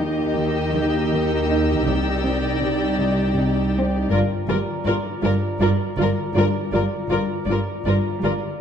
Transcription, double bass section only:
0.00 1.81 D#2 medium
1.86 4.11 C2 medium
4.10 4.18 G1 medium
4.48 4.56 G1 medium
4.86 4.94 G1 medium
5.23 5.31 G1 medium
5.60 5.68 G1 medium
5.97 6.05 G1 medium
6.35 6.43 G1 medium
6.73 6.81 G1 medium
7.10 7.18 G1 medium
7.47 7.55 G1 soft
7.85 7.93 G1 medium
8.23 8.31 G1 medium

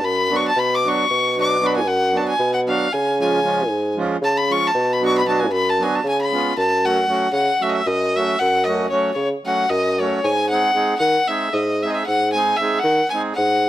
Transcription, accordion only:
0.29 0.50 F#3 medium
0.29 0.51 B3 medium
0.29 0.51 D4 medium
0.29 0.51 F#4 medium
0.84 1.05 F#3 medium
0.84 1.05 B3 medium
0.84 1.05 D4 medium
0.84 1.06 F#4 medium
1.36 1.56 F#3 medium
1.36 1.57 B3 medium
1.36 1.57 D4 medium
1.36 1.57 F#4 medium
1.60 1.80 F#3 medium
1.60 1.80 B3 medium
1.60 1.80 D4 medium
1.60 1.81 F#4 medium
2.13 2.33 F#3 medium
2.13 2.34 B3 medium
2.13 2.34 D4 medium
2.13 2.34 F#4 medium
2.66 2.87 F#3 medium
2.66 2.87 B3 medium
2.66 2.88 D4 medium
2.66 2.88 F#4 medium
3.20 3.39 F3 medium
3.20 3.39 G#3 medium
3.20 3.39 C#4 medium
3.20 3.40 F4 medium
3.43 3.62 F3 medium
3.43 3.63 G#3 medium
3.43 3.63 C#4 medium
3.43 3.63 F4 medium
3.96 4.16 F3 medium
3.96 4.16 G#3 medium
3.96 4.17 C#4 medium
3.96 4.17 F4 medium
4.50 4.70 F3 medium
4.50 4.70 G#3 medium
4.50 4.70 C#4 medium
4.50 4.70 F4 medium
5.01 5.21 F#3 medium
5.01 5.21 B3 medium
5.01 5.22 D4 medium
5.01 5.22 F#4 medium
5.26 5.45 F#3 medium
5.26 5.46 B3 medium
5.26 5.46 D4 medium
5.26 5.46 F#4 medium
5.79 5.99 F#3 medium
5.79 6.00 B3 medium
5.79 6.00 D4 medium
5.79 6.00 F#4 medium
6.32 6.52 G#3 medium
6.32 6.53 B3 medium
6.32 6.53 C#4 medium
6.32 6.54 F4 medium
6.84 7.04 F#3 medium
6.84 7.04 A3 soft
6.84 7.04 C#4 medium
6.84 7.05 F#4 medium
7.07 7.27 F#3 medium
7.07 7.27 A3 medium
7.07 7.28 C#4 medium
7.07 7.28 F#4 medium
7.60 7.81 F#3 medium
7.60 7.81 A3 medium
7.60 7.81 C#4 medium
7.60 7.82 F#4 medium
8.14 8.35 F#3 medium
8.14 8.36 A3 soft
8.14 8.36 C#4 soft
8.14 8.36 F#4 medium
8.66 8.86 F#3 medium
8.66 8.86 A3 medium
8.66 8.87 C#4 soft
8.66 8.87 F#4 medium
8.90 9.10 F#3 medium
8.90 9.11 A3 medium
8.90 9.11 C#4 medium
8.90 9.11 F#4 medium
9.45 9.65 F#3 medium
9.45 9.65 A3 medium
9.45 9.65 C#4 medium
9.45 9.66 F#4 medium
9.99 10.19 F#3 medium
9.99 10.19 A3 medium
9.99 10.20 C#4 medium
9.99 10.20 F#4 medium
10.51 10.70 G#3 medium
10.51 10.70 C4 medium
10.51 10.71 D#4 medium
10.51 10.71 G#4 medium
10.73 10.94 G#3 medium
10.73 10.94 C4 medium
10.73 10.95 D#4 medium
10.73 10.94 G#4 medium
11.28 11.48 G#3 medium
11.28 11.48 C4 medium
11.28 11.49 D#4 medium
11.28 11.49 G#4 medium
11.83 12.03 G#3 medium
11.83 12.03 C4 medium
11.83 12.03 D#4 medium
11.83 12.04 G#4 medium
12.34 12.54 G#3 medium
12.34 12.55 C4 medium
12.34 12.55 D#4 soft
12.34 12.55 G#4 medium
12.60 12.79 G#3 medium
12.60 12.79 C4 medium
12.60 12.79 D#4 medium
12.60 12.80 G#4 medium
13.12 13.33 G#3 medium
13.12 13.33 C4 soft
13.12 13.33 D#4 medium
13.12 13.34 G#4 medium

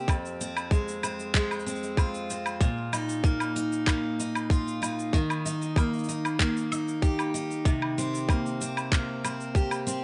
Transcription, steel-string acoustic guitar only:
0.00 0.15 A#3 medium
0.00 0.40 C4 medium
0.00 0.15 G4 medium
0.09 2.61 F2 medium
0.41 1.02 C4 medium
0.72 1.34 G#3 medium
1.04 1.65 C4 medium
1.36 2.68 G#3 medium
1.66 2.29 C4 medium
1.98 2.96 F4 medium
2.30 2.68 C4 medium
2.61 5.14 A#2 medium
2.93 3.56 D#4 medium
3.24 3.88 A#3 medium
3.56 4.19 D#4 medium
3.88 5.77 A#3 medium
4.20 4.81 D#4 medium
4.51 5.20 F4 medium
4.82 5.45 D#4 medium
5.14 8.64 D#3 medium
5.46 6.08 D#4 medium
5.77 6.40 A#3 medium
6.09 6.72 D#4 medium
6.40 8.01 A#3 medium
6.72 7.34 D#4 medium
7.03 9.55 G4 medium
7.34 7.98 D#4 medium
7.66 10.03 C3 medium
7.98 8.61 C4 medium
8.30 8.91 A#3 medium
8.61 9.24 C4 medium
8.93 10.03 A#3 medium
9.24 9.86 C4 medium
9.56 10.03 G4 medium
9.87 10.03 C4 medium

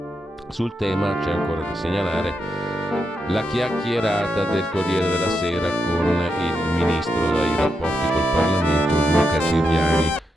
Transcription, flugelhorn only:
0.00 0.29 F4 medium
0.27 0.54 G4 medium
0.55 0.81 A4 medium
0.81 1.62 F4 loud
1.61 2.39 D4 loud
2.39 3.19 D4 loud
3.18 3.45 A#3 medium
3.44 3.72 C4 medium
3.71 3.96 D4 medium
3.96 4.76 C#4 loud
4.74 5.35 E4 loud
5.52 6.31 D4 loud
6.29 6.57 G4 loud
6.55 6.80 F4 loud
6.81 7.05 G4 loud
7.06 7.55 F4 loud
7.83 8.63 E4 loud
8.61 9.41 D4 loud
9.39 10.17 C4 loud

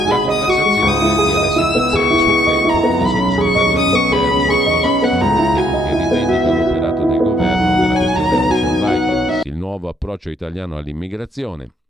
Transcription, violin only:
0.00 0.12 G#5 medium
0.11 0.28 B5 medium
0.31 0.51 D#6 medium
0.50 0.89 C#6 medium
0.87 1.60 D#6 medium
1.58 1.97 E6 medium
1.95 2.71 C#6 medium
2.69 3.06 A#5 medium
3.05 3.43 B5 medium
3.41 3.77 C#6 medium
3.78 3.97 D#6 medium
3.95 4.14 C#6 medium
4.12 4.52 B5 medium
4.50 4.85 C#6 medium
4.84 5.05 B5 medium
5.04 5.22 F#5 medium
5.21 5.59 A#5 medium
5.58 6.31 G#5 medium
6.29 6.65 E5 medium
7.40 7.97 F#5 medium
7.96 8.17 G#5 medium
8.16 8.53 A#5 medium
8.51 8.89 G#5 medium
8.88 9.30 F#5 medium
9.29 9.43 E5 medium

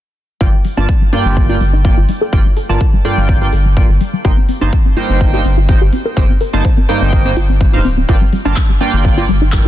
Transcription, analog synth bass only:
0.41 0.50 G1 medium
0.77 0.86 G1 medium
1.25 1.56 G1 medium
1.61 1.92 G1 medium
1.97 2.06 G1 medium
2.33 2.42 G1 medium
2.69 2.78 G1 medium
3.17 3.48 G1 loud
3.53 3.84 G1 loud
3.90 3.98 G1 medium
4.25 4.34 G1 loud
4.62 4.70 G1 medium
5.09 5.40 G1 loud
5.45 5.76 G1 loud
5.81 5.90 G1 medium
6.17 6.26 G1 medium
6.53 6.62 G1 medium
7.01 7.32 G1 medium
7.37 7.68 G1 medium
7.73 8.04 D1 medium
8.09 8.18 G1 medium
8.45 8.54 G1 medium
8.93 9.24 G1 loud
9.29 9.60 G1 loud

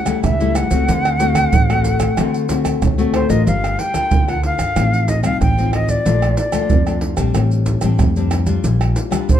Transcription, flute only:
0.00 0.23 F#5 medium
0.24 0.57 E5 medium
0.56 2.82 F#5 loud
3.14 3.31 C5 medium
3.30 3.46 D#5 medium
3.47 3.81 F5 medium
3.80 4.31 G5 loud
4.29 4.45 F#5 medium
4.46 5.11 F5 loud
5.09 5.24 D#5 medium
5.25 5.40 F5 medium
5.42 5.71 G5 medium
5.74 5.92 D#5 medium
5.90 6.38 D5 medium
6.39 6.99 D5 medium
9.31 9.40 C5 medium

